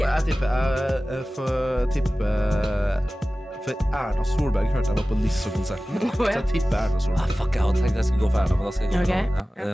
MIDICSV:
0, 0, Header, 1, 4, 480
1, 0, Start_track
1, 0, Key_signature, 3, "minor"
1, 0, Tempo, 582524
1, 1214, Time_signature, 4, 2, 24, 8
1, 7745, End_track
2, 0, Start_track
2, 0, Title_t, "Ambient pad"
2, 0, Program_c, 0, 92
2, 0, Note_on_c, 0, 66, 79
2, 0, Note_on_c, 0, 71, 83
2, 0, Note_on_c, 0, 73, 72
2, 0, Note_on_c, 0, 76, 76
2, 0, Note_on_c, 0, 81, 69
2, 549, Note_off_c, 0, 71, 0
2, 7354, Note_on_c, 0, 71, 80
2, 7632, Note_off_c, 0, 73, 0
2, 7745, Note_off_c, 0, 66, 0
2, 7745, Note_off_c, 0, 71, 0
2, 7745, Note_off_c, 0, 76, 0
2, 7745, Note_off_c, 0, 81, 0
2, 7745, End_track
3, 0, Start_track
3, 0, Title_t, "Sub bass"
3, 0, Program_c, 1, 38
3, 0, Note_on_c, 1, 30, 89
3, 606, Note_off_c, 1, 30, 0
3, 1454, Note_on_c, 1, 28, 85
3, 1594, Note_on_c, 1, 30, 89
3, 1606, Note_off_c, 1, 28, 0
3, 2526, Note_off_c, 1, 30, 0
3, 3134, Note_on_c, 1, 30, 102
3, 3255, Note_off_c, 1, 30, 0
3, 3377, Note_on_c, 1, 28, 88
3, 3514, Note_on_c, 1, 30, 95
3, 3527, Note_off_c, 1, 28, 0
3, 4446, Note_off_c, 1, 30, 0
3, 5295, Note_on_c, 1, 28, 87
3, 5429, Note_on_c, 1, 30, 96
3, 5442, Note_off_c, 1, 28, 0
3, 6247, Note_off_c, 1, 30, 0
3, 6252, Note_on_c, 1, 35, 101
3, 6953, Note_off_c, 1, 35, 0
3, 6971, Note_on_c, 1, 30, 98
3, 7094, Note_off_c, 1, 30, 0
3, 7211, Note_on_c, 1, 28, 83
3, 7349, Note_on_c, 1, 30, 90
3, 7361, Note_off_c, 1, 28, 0
3, 7745, Note_off_c, 1, 30, 0
3, 7745, End_track
4, 0, Start_track
4, 0, Title_t, "Drums"
4, 158, Note_on_c, 9, 69, 66
4, 240, Note_off_c, 9, 69, 0
4, 255, Note_on_c, 9, 36, 108
4, 256, Note_on_c, 9, 69, 61
4, 262, Note_on_c, 9, 37, 86
4, 337, Note_off_c, 9, 36, 0
4, 338, Note_off_c, 9, 69, 0
4, 344, Note_off_c, 9, 37, 0
4, 497, Note_on_c, 9, 45, 52
4, 579, Note_off_c, 9, 45, 0
4, 633, Note_on_c, 9, 69, 60
4, 715, Note_off_c, 9, 69, 0
4, 732, Note_on_c, 9, 69, 56
4, 735, Note_on_c, 9, 36, 102
4, 814, Note_off_c, 9, 69, 0
4, 817, Note_off_c, 9, 36, 0
4, 1109, Note_on_c, 9, 69, 58
4, 1191, Note_off_c, 9, 69, 0
4, 1210, Note_on_c, 9, 69, 62
4, 1215, Note_on_c, 9, 36, 111
4, 1292, Note_off_c, 9, 69, 0
4, 1297, Note_off_c, 9, 36, 0
4, 1590, Note_on_c, 9, 69, 60
4, 1672, Note_off_c, 9, 69, 0
4, 1695, Note_on_c, 9, 36, 104
4, 1695, Note_on_c, 9, 69, 52
4, 1777, Note_off_c, 9, 36, 0
4, 1777, Note_off_c, 9, 69, 0
4, 2070, Note_on_c, 9, 45, 76
4, 2071, Note_on_c, 9, 69, 67
4, 2152, Note_off_c, 9, 45, 0
4, 2153, Note_off_c, 9, 69, 0
4, 2173, Note_on_c, 9, 37, 99
4, 2173, Note_on_c, 9, 69, 55
4, 2174, Note_on_c, 9, 36, 111
4, 2255, Note_off_c, 9, 37, 0
4, 2255, Note_off_c, 9, 69, 0
4, 2256, Note_off_c, 9, 36, 0
4, 2549, Note_on_c, 9, 69, 61
4, 2632, Note_off_c, 9, 69, 0
4, 2653, Note_on_c, 9, 69, 56
4, 2655, Note_on_c, 9, 36, 107
4, 2736, Note_off_c, 9, 69, 0
4, 2737, Note_off_c, 9, 36, 0
4, 3029, Note_on_c, 9, 69, 67
4, 3112, Note_off_c, 9, 69, 0
4, 3129, Note_on_c, 9, 69, 57
4, 3134, Note_on_c, 9, 36, 108
4, 3211, Note_off_c, 9, 69, 0
4, 3216, Note_off_c, 9, 36, 0
4, 3510, Note_on_c, 9, 69, 65
4, 3593, Note_off_c, 9, 69, 0
4, 3611, Note_on_c, 9, 69, 59
4, 3614, Note_on_c, 9, 36, 113
4, 3693, Note_off_c, 9, 69, 0
4, 3696, Note_off_c, 9, 36, 0
4, 3991, Note_on_c, 9, 69, 67
4, 4074, Note_off_c, 9, 69, 0
4, 4094, Note_on_c, 9, 36, 108
4, 4095, Note_on_c, 9, 69, 62
4, 4098, Note_on_c, 9, 37, 85
4, 4176, Note_off_c, 9, 36, 0
4, 4177, Note_off_c, 9, 69, 0
4, 4180, Note_off_c, 9, 37, 0
4, 4329, Note_on_c, 9, 45, 52
4, 4411, Note_off_c, 9, 45, 0
4, 4474, Note_on_c, 9, 69, 70
4, 4557, Note_off_c, 9, 69, 0
4, 4574, Note_on_c, 9, 36, 106
4, 4576, Note_on_c, 9, 69, 53
4, 4656, Note_off_c, 9, 36, 0
4, 4658, Note_off_c, 9, 69, 0
4, 4951, Note_on_c, 9, 69, 55
4, 5033, Note_off_c, 9, 69, 0
4, 5054, Note_on_c, 9, 36, 112
4, 5060, Note_on_c, 9, 69, 51
4, 5137, Note_off_c, 9, 36, 0
4, 5142, Note_off_c, 9, 69, 0
4, 5434, Note_on_c, 9, 69, 57
4, 5517, Note_off_c, 9, 69, 0
4, 5532, Note_on_c, 9, 69, 59
4, 5534, Note_on_c, 9, 36, 108
4, 5614, Note_off_c, 9, 69, 0
4, 5616, Note_off_c, 9, 36, 0
4, 5905, Note_on_c, 9, 45, 81
4, 5910, Note_on_c, 9, 69, 65
4, 5987, Note_off_c, 9, 45, 0
4, 5992, Note_off_c, 9, 69, 0
4, 6012, Note_on_c, 9, 69, 53
4, 6014, Note_on_c, 9, 36, 110
4, 6015, Note_on_c, 9, 37, 101
4, 6094, Note_off_c, 9, 69, 0
4, 6096, Note_off_c, 9, 36, 0
4, 6097, Note_off_c, 9, 37, 0
4, 6390, Note_on_c, 9, 69, 60
4, 6473, Note_off_c, 9, 69, 0
4, 6493, Note_on_c, 9, 69, 64
4, 6494, Note_on_c, 9, 36, 110
4, 6575, Note_off_c, 9, 69, 0
4, 6576, Note_off_c, 9, 36, 0
4, 6876, Note_on_c, 9, 69, 58
4, 6959, Note_off_c, 9, 69, 0
4, 6973, Note_on_c, 9, 36, 102
4, 6977, Note_on_c, 9, 69, 55
4, 7055, Note_off_c, 9, 36, 0
4, 7059, Note_off_c, 9, 69, 0
4, 7348, Note_on_c, 9, 69, 56
4, 7430, Note_off_c, 9, 69, 0
4, 7452, Note_on_c, 9, 36, 103
4, 7456, Note_on_c, 9, 69, 55
4, 7535, Note_off_c, 9, 36, 0
4, 7539, Note_off_c, 9, 69, 0
4, 7745, End_track
0, 0, End_of_file